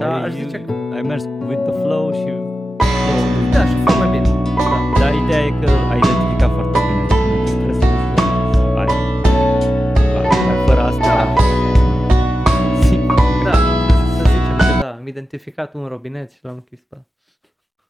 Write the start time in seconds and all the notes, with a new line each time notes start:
Already playing: E3 C#4 E4 A4
0.68 B2 A4
1.04 A3
1.41 C#4
1.75 F#3
2.12 A4
2.80 B1 B2 F#3 B3 D4 F#4 G#4 B5, kick, crash
3.18 closed hi-hat
3.52 F#3 B3 D4 F#4, kick, closed hi-hat
3.87 B1 B2 F#3 B3 D4 E4 F#4 C#6, snare, closed hi-hat
4.25 A3, kick, closed hi-hat
4.45 B3
4.57 D4 F#4 B5, closed hi-hat
4.62 B3 D4
4.66 C#6
4.71 B5
4.93 B1 B2 E3 B3 E4 G#4 B5, kick, closed hi-hat
5.32 closed hi-hat
5.66 E3 B3 E4 F#4 G#4, kick, closed hi-hat
6.02 B1 B2 E3 B3 E4 G#4 C#6, snare, closed hi-hat
6.40 B3, kick, closed hi-hat
6.74 B3 D4 E4 G#4 B5, closed hi-hat
7.09 B1 B2 E3 A3 C#4 A4 B5, kick, closed hi-hat
7.46 closed hi-hat
7.80 E3 A3 C#4 E4 F#4 A4, kick, closed hi-hat
8.17 B1 B2 E3 A3 C#4 E4 A4 C#6, snare, closed hi-hat
8.54 C#4, kick, closed hi-hat
8.88 A3 C#4 D4 A4 B5, closed hi-hat
9.24 B1 B2 F#3 A3 C#4 F#4 A4 A5, kick, closed hi-hat
9.28 A4
9.61 closed hi-hat
9.95 F#3 A3 C#4 F#4 G#4, kick, closed hi-hat
10.24 A4 A5
10.31 B1 B2 F#3 A3 C#4 F#4 B4 B5, snare, closed hi-hat
10.68 A3, kick, closed hi-hat
11.00 E4 A4 A5
11.04 A3 C#4 F#4, closed hi-hat
11.36 B1 B2 F#3 B3 G#4 B4 B5, kick, closed hi-hat
11.40 B3 D4 F#4 B4, tambourine
11.75 kick, closed hi-hat
12.10 F#3 B3 D4 F#4, kick, closed hi-hat
12.44 B1 B2 F#3 B3 D4 E4 F#4 C#5 C#6, kick, snare, closed hi-hat, tambourine
12.83 kick, closed hi-hat, tambourine
13.10 C#5 C#6
13.18 B3 D4 F#4 B4 B5, kick, closed hi-hat
13.53 B1 B2 E3 G#3 B3 E4 G#4 B4 E5 E6, kick, closed hi-hat, tambourine
13.90 kick, closed hi-hat
14.25 E3 B3 E4 F#4 G#4, kick, closed hi-hat
14.59 B1 B2 E3 B3 E4 G#4 F#5 F#6, kick, snare, closed hi-hat, tambourine